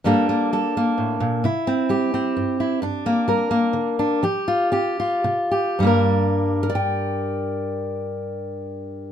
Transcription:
0.04 0.46 G2 medium
0.04 0.52 G3 soft
0.04 0.28 A#3 soft
0.04 1.44 D4 soft
0.04 0.52 A4 medium
0.29 0.74 A#3 medium
0.53 0.93 G3 medium
0.53 1.41 A4 soft
0.77 1.45 A#3 soft
0.98 1.20 A2 soft
1.20 1.43 A#2 medium
1.44 1.85 C3 medium
1.44 2.59 E4 soft
1.67 2.13 C4 medium
1.89 2.31 G3 soft
1.89 3.28 G4 medium
2.14 2.79 C4 soft
2.37 2.77 G2 soft
2.60 2.79 E4 soft
2.82 3.23 G2 medium
2.82 3.98 D4 medium
3.06 3.50 A#3 medium
3.28 3.70 G3 medium
3.28 4.20 A#4 soft
3.51 4.23 A#3 medium
3.73 4.17 D3 medium
3.99 4.23 D4 soft
4.23 4.68 F3 medium
4.23 4.71 G4 medium
4.48 4.99 F4 medium
4.72 5.19 C4 medium
4.72 5.50 G4 soft
5.00 5.77 F4 medium
5.24 5.74 C3 medium
5.51 5.86 G4 medium
5.79 9.12 G2 soft
5.79 9.12 G3 soft
5.79 6.63 A#3 soft
5.84 6.69 D4 soft
5.84 6.63 A#4 soft
6.63 9.12 A#4 medium
6.70 9.12 D5 medium
6.75 9.12 G5 medium

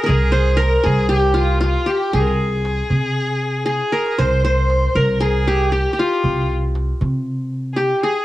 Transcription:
0.00 0.11 A#4 medium
0.00 0.56 A#4 medium
0.06 0.76 C2 loud
0.06 0.83 G#4 medium
0.06 0.61 G#4 medium
0.06 darbuka dum medium
0.32 1.37 C5 medium
0.32 darbuka ka soft
0.57 1.70 A#4 medium
0.57 0.87 A#4 medium
0.57 darbuka tek medium
0.74 darbuka ka soft
0.83 1.75 C2 loud
0.83 1.15 G#4 medium
0.83 1.11 G#4 medium
0.83 darbuka dum medium
1.09 1.86 G4 medium
1.09 1.36 G4 medium
1.09 darbuka ka soft
1.34 1.60 F4 medium
1.39 1.62 F4 medium
1.61 2.95 F4 medium
1.61 darbuka tek medium
1.65 1.91 F4 medium
1.86 2.19 G4 medium
1.86 2.18 G4 medium
2.13 2.80 C2 medium
2.13 3.64 G#4 medium
2.13 2.21 G#4 medium
2.13 darbuka dum medium
2.20 2.29 A#4 medium
2.28 3.68 G#4 medium
2.65 darbuka tek medium
2.90 3.79 C3 medium
2.90 darbuka dum medium
3.43 darbuka ka soft
3.66 4.87 G#4 medium
3.66 4.23 G#4 medium
3.66 darbuka tek soft
3.81 darbuka ka medium
3.92 4.95 A#4 medium
3.92 darbuka tek medium
4.06 darbuka ka medium
4.18 4.86 C2 medium
4.18 4.44 C5 medium
4.18 4.46 C5 medium
4.18 darbuka dum medium
4.33 darbuka ka soft
4.45 5.50 C5 medium
4.45 4.99 C5 medium
4.70 darbuka tek medium
4.84 darbuka ka soft
4.95 5.84 C2 medium
4.95 6.09 A#4 medium
4.95 5.24 A#4 medium
4.95 darbuka dum medium
5.21 5.54 G#4 medium
5.21 5.74 G#4 medium
5.21 darbuka ka soft
5.48 5.72 G4 medium
5.72 5.93 G4 medium
5.72 6.00 G4 medium
5.72 darbuka tek medium
5.93 7.19 G4 soft
5.99 6.50 F4 medium
5.99 7.34 F4 medium
6.24 6.91 C2 medium
6.24 darbuka dum medium
6.38 darbuka ka soft
6.75 darbuka tek medium
6.88 darbuka ka soft
7.01 7.90 C3 medium
7.01 darbuka dum medium
7.26 darbuka ka soft
7.53 darbuka ka soft
7.73 8.09 G4 medium
7.73 7.80 G#4 soft
7.78 8.03 G4 medium
7.78 darbuka tek medium
8.03 8.24 G#4 medium

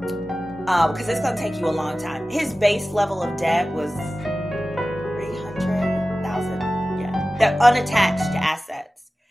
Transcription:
0.00 0.80 A#1 soft
0.00 0.85 F#3 soft
0.00 0.19 C#4 soft
0.00 0.29 A#4 medium
0.04 0.46 F#4 soft
0.29 0.73 C#4 soft
0.29 0.83 G5 medium
0.58 0.84 F#4 soft
0.77 2.38 A1 soft
0.82 1.10 F#5 medium
1.09 1.54 F#3 soft
1.09 1.37 E5 medium
1.37 1.82 D#4 soft
1.37 1.65 D#5 medium
1.63 2.08 F#4 soft
1.63 2.44 B4 medium
1.93 2.35 D#4 soft
2.19 2.45 F#4 soft
2.46 3.98 G1 soft
2.72 3.13 G3 soft
2.97 3.39 E4 soft
3.22 3.65 B3 soft
3.22 3.49 G4 medium
3.48 3.92 G3 soft
3.48 4.01 F#5 medium
3.75 4.01 B3 soft
3.95 5.50 G#1 soft
3.95 4.26 F5 medium
4.25 4.69 F3 soft
4.25 4.52 D#5 medium
4.51 4.95 G#4 soft
4.51 4.79 C#5 medium
4.77 5.20 F4 medium
4.77 5.57 B4 medium
5.04 5.46 G#4 soft
5.30 5.57 F4 soft
5.56 7.11 F#1 medium
5.56 5.83 C#5 medium
5.82 6.25 F#3 soft
5.82 6.35 E5 medium
6.10 6.52 A4 soft
6.34 6.78 F#4 soft
6.34 6.61 F#5 medium
6.61 7.04 A4 soft
6.61 7.14 A5 medium
6.89 7.15 F#4 soft
7.14 7.93 G1 soft
7.14 7.41 G5 medium
7.40 7.84 D3 soft
7.40 7.94 D5 medium
7.68 7.92 B3 soft
7.68 7.92 G4 soft
7.93 8.48 F#1 medium
7.93 8.21 E5 medium
8.20 8.48 D3 soft
8.20 8.48 F#5 medium

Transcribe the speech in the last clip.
Because um, it's going to take you a long time. His base level of debt was 300,000. Yeah. They're unattached to assets.